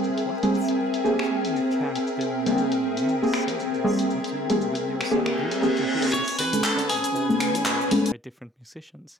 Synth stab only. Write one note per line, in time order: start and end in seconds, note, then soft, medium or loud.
0.43 0.57 G3 medium
0.43 0.57 A#3 medium
0.43 0.57 C4 medium
0.43 0.57 G#4 loud
1.04 2.43 A#3 medium
1.04 2.43 C4 medium
1.04 2.43 G4 medium
1.04 2.43 G#4 loud
2.46 2.61 G3 medium
2.46 2.61 A#3 medium
2.46 2.61 C4 medium
2.46 2.61 G#4 medium
3.22 3.82 A#3 medium
3.22 3.82 C4 medium
3.22 3.82 G4 medium
3.22 3.82 G#4 medium
3.84 4.09 G3 loud
3.84 4.09 A#3 medium
3.84 4.10 C4 medium
3.84 4.10 G#4 loud
4.50 4.64 G3 medium
4.50 4.64 A#3 medium
4.50 4.64 C4 medium
4.50 4.64 G#4 medium
5.11 5.60 A#3 medium
5.11 5.60 C4 medium
5.11 5.60 G4 medium
5.11 5.60 G#4 loud
5.62 6.12 A#3 medium
5.62 6.12 C4 medium
5.62 6.12 G4 medium
5.62 6.12 G#4 medium
6.53 6.67 G#3 medium
6.53 6.67 B3 medium
6.53 6.67 C#4 medium
6.53 6.68 A4 medium
7.29 7.89 A3 medium
7.29 7.88 B3 medium
7.29 7.89 C#4 medium
7.29 7.88 G#4 medium
7.91 8.12 G#3 loud
7.91 8.12 B3 medium
7.91 8.12 C#4 medium
7.91 8.12 A4 loud